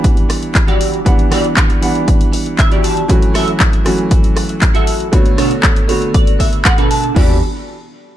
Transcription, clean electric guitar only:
0.29 muted clean electric guitar stroke
0.42 muted clean electric guitar stroke
0.67 E3 F#4 G4 D5
1.31 E3 F#4 G4 D5
1.56 muted clean electric guitar stroke
1.69 muted clean electric guitar stroke
2.33 muted clean electric guitar stroke
2.45 muted clean electric guitar stroke
2.59 E5
2.71 E3 F#4 G4 D5
2.84 A5
3.34 F#4 A4 E5
3.60 muted clean electric guitar stroke
3.72 muted clean electric guitar stroke
4.36 muted clean electric guitar stroke
4.49 muted clean electric guitar stroke
4.74 F#4 A4 E5
5.37 B2 D4 A4 C#5
5.63 muted clean electric guitar stroke
5.76 muted clean electric guitar stroke
5.89 C#5
6.14 D5
6.39 E5, muted clean electric guitar stroke
6.52 muted clean electric guitar stroke
6.65 F#5
6.77 B2 D4 A4 B4
6.91 A5
7.16 F#4 G4 D5

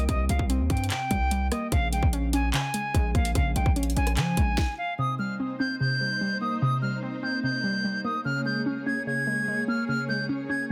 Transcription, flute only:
0.09 D#5
0.29 F5
0.70 G5
0.91 G5
1.52 D#5
1.72 F5
1.93 G5
2.33 G#5
2.54 G#5
3.15 F5
3.35 F5
3.56 G5
3.96 G#5
4.17 G#5
4.78 F5
4.99 D#6
5.19 F6
5.60 G6
5.80 G6
6.41 D#6
6.62 D#6
6.82 F6
7.23 G6
7.44 G6
8.05 D#6
8.25 F6
8.46 G6
8.87 G#6
9.07 G#6
9.68 F6
9.88 F6
10.09 G6
10.49 G#6

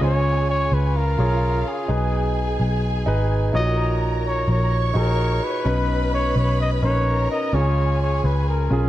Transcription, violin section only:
0.02 G#4 G#5
0.96 F4 F5
1.89 G#4 G#5
3.54 A#4 A#5
4.72 C#5 C#6
5.66 B4 B5
7.06 A#4 A#5
7.54 G#4 G#5

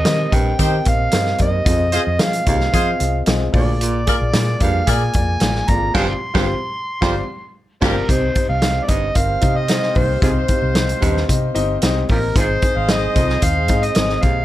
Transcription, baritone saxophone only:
0.32 G2
1.40 D#2
1.67 F2
2.48 D#2
3.55 D2
3.82 A#2
4.62 G2
5.68 F2
5.94 G2
6.35 G2
7.02 F2
7.81 D2
8.08 C3
8.89 G2
9.94 D#2
10.21 C3
11.02 G2
12.09 D#2
12.36 G#2
13.16 F2
14.23 D#2

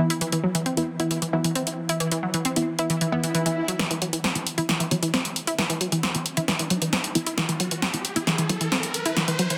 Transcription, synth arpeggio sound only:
0.10 E4
0.21 E3
0.33 E3
0.44 F#3
0.55 E3
0.66 C4
1.00 E4
1.11 E3
1.22 E3
1.33 F#3
1.44 E3
1.56 C4
1.89 E4
2.00 E3
2.12 E3
2.23 F#3
2.34 E3
2.45 C4
2.79 E4
2.90 E3
3.01 E3
3.12 B3
3.24 E3
3.35 E3
3.46 E3
3.68 F#3
3.79 E3
3.91 E3
4.02 F#3
4.13 E3
4.24 C4
4.58 E4
4.69 E3
4.80 E3
4.91 F#3
5.03 E3
5.14 C4
5.47 E4
5.58 E3
5.70 E3
5.81 F#3
5.92 E3
6.03 C4
6.37 E4
6.48 E3
6.59 E3
6.71 F#3
6.82 E3
6.93 C4
7.27 E4
7.38 E3
7.49 E3
7.60 F#3
7.71 E3
7.82 C4
8.16 E4
8.27 E3
8.39 E3
8.50 F#3
8.61 E3
8.72 C4
9.06 E4
9.17 E3
9.28 E3
9.39 F#3
9.51 E3

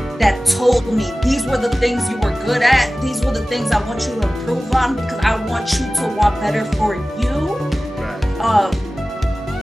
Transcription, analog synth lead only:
0.98 E5
1.23 E5
1.48 F#5
2.22 E5
2.72 D5
3.22 D5
3.47 C#5
3.72 D5
4.97 E5
5.47 G5
6.22 E5
6.73 D5
7.23 D5
7.48 C#5
7.73 D5
8.97 E5
9.47 F#5

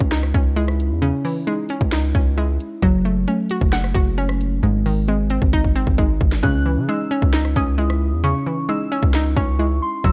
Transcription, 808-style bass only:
0.00 C#2
0.34 C#2
0.91 E2
1.81 C#2
2.15 C#2
2.82 F#1
3.61 F#1
3.95 F#1
4.63 G#1
5.42 G#1
5.87 G#1
6.21 G#1
6.43 C#2
6.77 C#3
7.22 C#2
7.56 C#2
8.13 E2
9.03 C#2
9.37 C#2
10.04 F#1

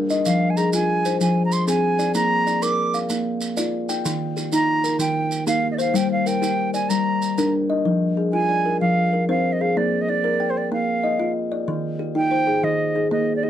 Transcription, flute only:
0.26 F5
0.50 G#5
0.57 A#5
0.74 G#5
1.22 G#5
1.45 A#5
1.53 C6
1.69 G#5
2.15 A#5
2.63 D6
4.54 A#5
5.00 G5
5.47 F5
5.71 D5 D#5
5.76 D#5 F5
5.96 G5
6.12 F5
6.27 G5
6.74 G#5
6.89 A#5
8.33 G#5
8.81 F5
9.30 F5
9.53 D#5
9.61 F5
9.77 D5
10.01 D#5
10.10 D5
10.50 C5
10.57 D5
10.73 F5
12.16 G5
12.64 D#5
13.12 D#5
13.36 D5
13.43 D#5

